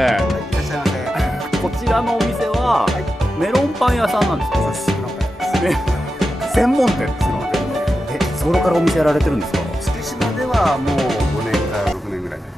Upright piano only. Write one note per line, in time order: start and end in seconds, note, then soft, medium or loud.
0.07 0.20 F5 medium
0.18 0.51 C#5 medium
1.06 1.20 E5 loud
1.15 1.18 F5 medium
1.19 1.85 F#5 medium
1.87 2.06 A5 loud
2.06 2.20 F#5 medium
2.19 2.38 D5 medium
2.35 2.37 C#5 medium
2.40 3.37 D5 loud
4.06 4.14 F#5 loud
4.16 4.19 F#5 medium
4.21 4.41 G5 loud
4.40 4.50 A5 loud
4.52 4.84 C#5 loud
4.52 4.86 A5 loud
5.40 5.48 F#5 loud
5.50 5.53 F#5 medium
5.50 5.73 G5 loud
5.74 5.87 A5 medium
6.41 6.54 E5 medium
6.50 6.53 F5 medium
6.55 7.20 F#5 loud
7.22 7.41 A5 loud
7.42 7.55 F#5 medium
7.55 7.74 D5 medium
7.71 7.73 C#5 medium
7.75 8.52 D5 loud
8.54 8.73 A4 loud
8.54 8.74 F#5 loud
8.75 9.71 E5 loud
11.53 11.86 C5 medium
11.86 11.93 F5 medium